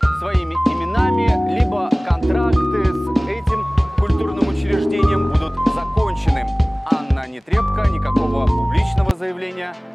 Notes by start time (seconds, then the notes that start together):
0.01 D#2 F6, kick, closed hi-hat
0.05 D#6
0.35 kick, closed hi-hat
0.55 C6
0.66 snare, closed hi-hat
0.96 F#2 G#3 C#4 D#4 F#4 A#5, kick, closed hi-hat
1.28 F#5, kick, closed hi-hat
1.60 kick, closed hi-hat
1.91 snare, closed hi-hat
2.10 kick
2.21 C#2 B3 D#4 E4 F#4, closed hi-hat
2.53 D#6, kick, closed hi-hat
2.84 kick, closed hi-hat
3.07 B5
3.16 snare, closed hi-hat
3.47 C#2 C#6, kick, closed hi-hat
3.78 kick, closed hi-hat
3.98 kick
4.08 E2 B3 D#4 E4 G#4, kick, closed hi-hat
4.29 B1
4.41 C#2, snare, closed hi-hat
4.70 F#1 A#3 D#4 G4 G#4, closed hi-hat
4.99 A#3 D#4 D6
5.03 F1 G4 G#4 D#6, kick, closed hi-hat
5.35 kick, closed hi-hat
5.57 C6
5.66 snare, closed hi-hat
5.97 G#1 A#5, kick, closed hi-hat
6.26 G#5, kick, closed hi-hat
6.31 G5
6.48 closed hi-hat
6.60 kick, closed hi-hat
6.90 snare, closed hi-hat
7.10 kick
7.23 closed hi-hat
7.53 G1 D6, kick, closed hi-hat
7.84 kick, closed hi-hat
8.07 C6
8.14 A#3 C4 F4 A4, snare, closed hi-hat
8.47 A#1 A#5, kick, closed hi-hat
8.78 G5, kick, closed hi-hat
8.98 kick
9.08 A#3